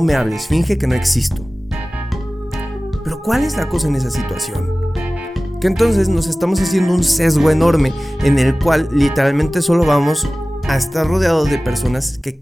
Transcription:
0.09 clean electric guitar C4 F4 A4, kick, closed hi-hat
0.31 clean electric guitar C4 F4 A4
0.50 fingered electric bass C2, kick, cross-stick
0.90 fingered electric bass F1, clean electric guitar C4 F4 A4, kick, closed hi-hat
1.31 fingered electric bass G#1, kick
1.71 clean electric guitar C4 D#4 G#4, kick, closed hi-hat
1.93 fingered electric bass A#1, clean electric guitar C4 D#4 G#4
2.12 fingered electric bass G#1, tonewheel organ G#4, kick, cross-stick
2.52 fingered electric bass G#1, clean electric guitar C4 D#4 G#4, kick, closed hi-hat
2.75 tonewheel organ G4
2.93 tonewheel organ G#4, kick
3.33 fingered electric bass G1, clean electric guitar C4 D#4 G#4, kick, open hi-hat
3.53 clean electric guitar C4 D#4 G#4
3.74 fingered electric bass G#1, kick, cross-stick, hi-hat pedal
4.14 fingered electric bass G1, clean electric guitar C4 D#4 G#4, kick, closed hi-hat
4.35 clean electric guitar C4 D#4 G#4
4.55 fingered electric bass F1, tonewheel organ A4, kick
4.95 fingered electric bass F1, clean electric guitar C4 F4 A4, tonewheel organ F4, kick, closed hi-hat
5.16 clean electric guitar C4 F4 A4
5.36 fingered electric bass G1, tonewheel organ F4, kick, cross-stick
5.76 fingered electric bass F1, clean electric guitar C4 F4 A4, tonewheel organ E4, kick, open hi-hat
6.17 kick, hi-hat pedal
6.57 clean electric guitar G3 C4 E4, kick, closed hi-hat
6.78 clean electric guitar G3 C4 E4
6.99 fingered electric bass G1, kick, snare
7.38 fingered electric bass F1, clean electric guitar G3 C4 E4, snare
7.42 tonewheel organ G4
7.61 tonewheel organ A4, snare
7.79 fingered electric bass G#1, tonewheel organ G#4, kick, crash
8.19 fingered electric bass C2, clean electric guitar C4 D#4 G#4, kick, closed hi-hat
8.40 clean electric guitar C4 D#4 G#4
8.61 fingered electric bass A#1, tonewheel organ G#4, kick, cross-stick
9.00 clean electric guitar C4 D#4 G#4, kick, closed hi-hat
9.24 cross-stick
9.42 tonewheel organ G4, kick
9.82 clean electric guitar C4 D#4 G#4, tonewheel organ G#4, kick, closed hi-hat
10.03 clean electric guitar C4 D#4 G#4
10.23 fingered electric bass G#1, kick, cross-stick
10.63 fingered electric bass G1, clean electric guitar C4 D#4 G#4, tonewheel organ F4, kick, closed hi-hat
11.04 fingered electric bass F1, kick
11.44 fingered electric bass A1, clean electric guitar C4 F4 A4, kick, closed hi-hat
11.66 fingered electric bass G1, clean electric guitar C4 F4 A4
11.85 fingered electric bass A1, kick, cross-stick

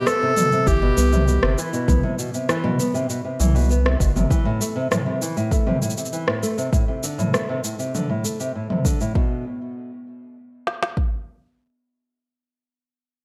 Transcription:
0.07 nylon-string guitar B3, clarinet A4, cross-stick, shaker
0.22 nylon-string guitar C3
0.37 nylon-string guitar B2, mid tom, shaker
0.52 nylon-string guitar C3, shaker
0.67 analog synth bass G1, nylon-string guitar E3, clarinet G4, kick, shaker
0.82 nylon-string guitar B2
0.97 analog synth bass C2, nylon-string guitar B3, shaker
1.12 nylon-string guitar C3, mid tom, shaker
1.27 nylon-string guitar B2, shaker
1.43 analog synth bass G1, nylon-string guitar C3, cross-stick
1.58 nylon-string guitar E3, clarinet E4, shaker
1.73 nylon-string guitar B2, shaker
1.88 analog synth bass C2, nylon-string guitar B3, kick, mid tom, shaker
2.03 nylon-string guitar C3
2.18 nylon-string guitar B2, shaker
2.34 nylon-string guitar C3, shaker
2.49 nylon-string guitar E3, cross-stick, shaker
2.64 nylon-string guitar B2, mid tom
2.79 nylon-string guitar B3, shaker
2.94 nylon-string guitar C3, shaker
3.10 nylon-string guitar B2, shaker
3.25 nylon-string guitar C3
3.40 analog synth bass C2, nylon-string guitar E3, mid tom, shaker
3.55 nylon-string guitar B2, shaker
3.58 shaker
3.61 shaker
3.63 shaker
3.66 shaker
3.69 nylon-string guitar B3, shaker
3.71 shaker
3.85 nylon-string guitar C3, cross-stick
4.00 analog synth bass G1, nylon-string guitar B2, kick, shaker
4.16 nylon-string guitar C3, mid tom, shaker
4.30 nylon-string guitar E3, kick, shaker
4.45 nylon-string guitar A2
4.61 nylon-string guitar A3, shaker
4.76 nylon-string guitar C3
4.91 nylon-string guitar A2, cross-stick, mid tom, shaker
5.06 nylon-string guitar C3
5.22 nylon-string guitar E3, shaker
5.37 nylon-string guitar A2, shaker
5.51 nylon-string guitar A3, kick, shaker
5.67 nylon-string guitar C3, mid tom
5.82 nylon-string guitar A2, shaker
5.90 shaker
5.97 nylon-string guitar C3, shaker
6.05 shaker
6.13 nylon-string guitar E3, shaker
6.27 nylon-string guitar A2, cross-stick
6.43 nylon-string guitar A3, shaker
6.58 nylon-string guitar C3, shaker
6.73 nylon-string guitar A2, kick, shaker
6.88 nylon-string guitar C3
7.03 nylon-string guitar D3, shaker
7.18 nylon-string guitar A2, mid tom, shaker
7.33 nylon-string guitar A3, cross-stick, shaker
7.49 nylon-string guitar C3
7.64 nylon-string guitar A2, shaker
7.79 nylon-string guitar C3, shaker
7.95 nylon-string guitar D3, mid tom, shaker
8.10 nylon-string guitar A2
8.24 nylon-string guitar A3, shaker
8.40 nylon-string guitar C3, shaker
8.55 nylon-string guitar A2
8.70 nylon-string guitar C3, mid tom
8.85 nylon-string guitar D3, kick, shaker
9.01 nylon-string guitar A2, shaker
9.15 nylon-string guitar B2, kick
10.67 snare
10.83 snare
10.97 kick

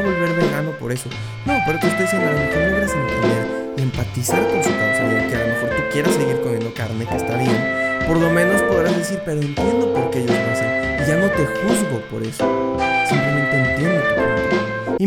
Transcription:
0.05 flute C5, kick, snare
0.26 snare, ride
0.40 snare, hi-hat pedal, ride
0.96 ride
1.11 upright bass A1, ride
1.46 flute G5, kick
1.67 ride
1.81 flute E5, snare, hi-hat pedal, ride
2.16 upright piano B3 E4 F#4 A4
2.22 upright piano C4
2.36 upright bass E2, kick, snare, ride
2.50 upright bass D2, trombone A2, flute D5, ride
2.86 trombone A2, flute C5, kick
3.08 kick, snare, ride
3.22 upright piano C4 E4 F#4 A4, snare, hi-hat pedal, ride
3.44 snare
3.78 ride
3.94 upright bass G1, kick, ride
4.28 trombone E3, upright piano C4 F4 A4 A#4, flute G5
4.49 ride
4.63 trombone C3, flute E5, snare, hi-hat pedal, ride
5.00 upright piano C4 F4 A4 C5
5.19 upright bass D2, kick, snare, ride
5.33 upright bass D2, trombone A#2, flute D5, kick, ride
5.68 trombone A2, flute C5, kick, snare
5.91 snare, ride
6.04 upright piano C4 F4 A4 A#4, snare, hi-hat pedal, ride
6.27 snare
6.61 ride
6.75 upright bass G1, ride
7.06 trombone F3, flute A5
7.11 trombone E3, upright piano C4 A4 C5 F5, flute G5, kick
7.31 ride
7.45 trombone C3, flute E5, snare, hi-hat pedal, ride
8.01 upright bass D2, kick, snare, ride
8.15 upright bass D2, trombone A#2, ride
8.19 flute D5
8.51 upright piano C4 F4 A4 A#4, kick
8.72 kick, ride
8.86 snare, hi-hat pedal, ride
9.42 ride
9.57 upright bass G1, upright piano C4 A4 A#4 F5, kick, ride
9.93 trombone E3, flute G5
10.12 ride
10.27 trombone C3, flute E5, snare, hi-hat pedal, ride
10.83 upright bass D2, kick, ride
10.97 upright bass D2, trombone A#2, flute D5, kick, ride
11.32 trombone A2, flute C5, kick, snare
11.55 ride
11.68 snare, hi-hat pedal, ride
12.24 ride
12.39 upright bass A1, upright piano C4 E4 G4 B4, ride
12.74 trombone E3, kick
12.79 flute G5
12.94 ride
13.09 trombone C3, snare, hi-hat pedal, ride
13.14 flute E5
13.65 upright bass E2, kick, ride
13.80 upright bass D2, trombone A2, ride
13.85 flute D5
14.16 trombone A2, upright piano C4 E4 F#4 A4, flute C5, kick, snare
14.37 kick, snare, ride
14.50 upright bass A1, snare, hi-hat pedal, ride
14.87 upright piano C4 F4 A4 A#4

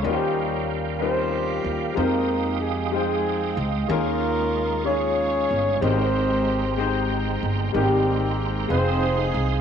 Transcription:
Already playing: tonewheel organ F5
0.03 upright bass D#2, grand piano D#3 G3 C#4 D#4 F4 A#4, horn section G3 A#3 C#4 G4, tonewheel organ A#4 G5
0.13 grand piano C5
0.99 grand piano G3 C#4 D#4 F4 A#4, horn section C4 F4 G4 C5
1.64 upright bass D#2
1.94 upright bass F2, grand piano G#3 D#4 F4 G4 C5, tonewheel organ G#3 G5 D#6, horn section A#3 D#4 G4 A#4
2.61 horn section G#3 G#4
2.92 grand piano G#3 D#4 F4 C5 G5, horn section G#3 C4 D#4 G#4
3.57 upright bass C#2
3.88 upright bass D#2, grand piano D#3 G#3 C#4 D#4 F4 A#4, horn section A#3 C#4 F4 A#4, tonewheel organ C#6
4.84 grand piano G#3 C#4 D#4 F4 C#5, horn section C#4 F4 G#4 C#5
5.51 upright bass G1
5.80 upright bass G#1, grand piano G#2 G#3 B3 D#4 G4, horn section C4 G4 C5, tonewheel organ G5 A#5 C6
5.85 grand piano A#4
5.89 grand piano C4
6.77 grand piano G#3 C4 D#4 G4 C5
7.43 upright bass G1
7.72 upright bass G#1, grand piano G#2 G#3 A#3 D#4 G4 A#4, horn section G3 C4 G4, tonewheel organ G#3 G5 A#5 C6
7.76 horn section A#3, grand piano C4
8.68 upright bass F1, grand piano G#3 C4 D#4 F4 B4, horn section C4 G#4 C5, tonewheel organ G#4 F5 D#6
8.72 horn section D#4
8.77 grand piano C5
9.34 upright bass C2

